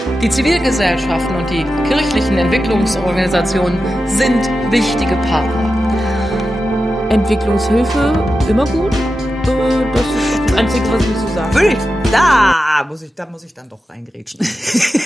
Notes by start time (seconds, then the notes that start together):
0.06 C2 C3 C4 E4 G4 C5 G5
0.33 G3
0.45 A1 C4 E4 A4
0.58 C4
0.71 C4 E4 G4
0.84 G1 C4
1.24 C4 E4 G4
1.62 D4
1.77 C4 E4 G4
2.14 C2 C3 C4 E4 A4
2.54 A1 C4 E4 G4
2.65 A3
2.81 C4 E4 G4
2.91 G1 G3
3.32 C4 E4 G4
3.83 C4 E4 A4
3.96 C4
4.22 F1 A3 F4 G4 A4
4.62 E1 A3 F4 A4
4.74 D4
4.88 A3 F4 A4
5.00 C2 C4
5.40 A3 F4 A4
5.53 A3
5.92 A3 F4 G4
6.05 G3
6.30 F1 G3 A3 F4 G4
6.57 A3
6.70 E1 A3 F4 A4
6.96 A3 F4 G4
7.10 C2
7.49 A3 F4 G4
7.88 C6, snare
8.02 A3 F4 G4, high tom
8.14 G5, mid tom
8.27 floor tom
8.38 C2 C3 C4 E4 G4, kick, closed hi-hat
8.66 G3, closed hi-hat
8.79 A1 C4 E4 G4
8.92 C4, kick, snare, closed hi-hat
9.05 C4 E4 G4
9.18 G1 C4, closed hi-hat
9.44 kick, closed hi-hat
9.57 C4 E4 A4
9.70 closed hi-hat
9.96 D4, kick, snare, closed hi-hat
10.09 C4 E4 G4
10.22 snare, closed hi-hat
10.48 C2 C3 C4 E4 G4 A5, kick, closed hi-hat
10.74 closed hi-hat
10.87 A1 C4 E4 G4
10.99 A3, kick, snare, closed hi-hat
11.14 C4 E4 A4
11.26 G1 G3, closed hi-hat
11.52 kick, closed hi-hat
11.65 C4 E4 A4
11.79 closed hi-hat
12.05 kick, snare, closed hi-hat
12.17 C4 E4 G4
12.30 C4, closed hi-hat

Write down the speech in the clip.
Die Zivilgesellschaften und die kirchlichen Entwicklungsorganisationen sind wichtige Partner. Entwicklungshilfe immer gut. Äh, Das ist auch das Einzige, was ich dazu sagen Würde kann. ich, da muss ich, da muss ich dann doch reingrätschen.